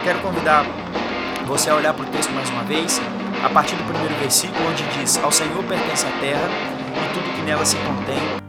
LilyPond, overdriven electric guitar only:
\new Staff \with { instrumentName = "Overdriven electric guitar" } { \clef bass \time 4/4 \key c \mixolydian \tempo 4 = 200 <bes, f bes>8 <bes, f>8 <bes, f>8 <bes, f bes>8 <bes, f>8 <bes, f>8 <bes, f bes>8 <f, c f>8 | <f, c f>8 <f, c>8 <f, c>8 <f, c f>8 <f, c>8 <f, c>8 <f, c f>8 <c g c'>8 | <c g c'>8 <c g>8 <c g>8 <c g c'>8 <c g>8 <c g>8 <c g c'>8 <c g>8 | <d, a, d>8 <d, a,>8 <d, a,>8 <d, a, d>8 <d, a,>8 <d, a,>8 <d, a, d>8 <bes, f bes>8 |
<bes, f bes>8 <bes, f>8 <bes, f>8 <bes, f bes>8 <bes, f>8 <bes, f>8 <bes, f bes>8 <f, c f>8 | <f, c f>8 <f, c>8 <f, c>8 <f, c f>8 <f, c>8 <f, c>8 <f, c f>8 <c g c'>8 | <c g c'>8 <c g>8 <c g>8 <c g c'>8 <c g>8 <c g>8 <c g c'>8 <c g>8 | }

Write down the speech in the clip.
Quero convidar você a olhar para o texto mais uma vez, a partir do primeiro versículo, onde diz: Ao Senhor pertence a terra e tudo que nela se contém,